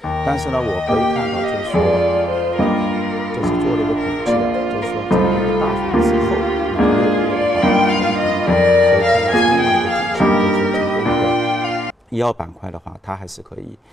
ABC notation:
X:1
M:6/8
L:1/16
Q:3/8=71
K:Eb
V:1 name="Violin"
B4 e2 g2 f2 e2 | d4 c2 B6 | F4 B2 d2 c2 B2 | =A4 G2 F6 |
A4 d2 g2 f2 e3/2 e/2 | d4 f2 a2 g2 f2 | B4 e2 g4 f2 |]
V:2 name="Cello"
z6 G6 | F12 | D6 F6- | F6 G6 |
F12 | B6 A6 | G6 F6 |]
V:3 name="Grand piano"
E,,6 [B,Ge]6 | [F,,A,Ad]6 [G,,B,Ge]6 | B,,,6 [B,Fd]6 | [C,,=A,Ec]6 [D,,B,FB]6 |
[A,,B,DB]6 [G,,B,EB]6 | F,,6 [B,FA]6 | [G,,B,EG]6 [B,,B,DF]6 |]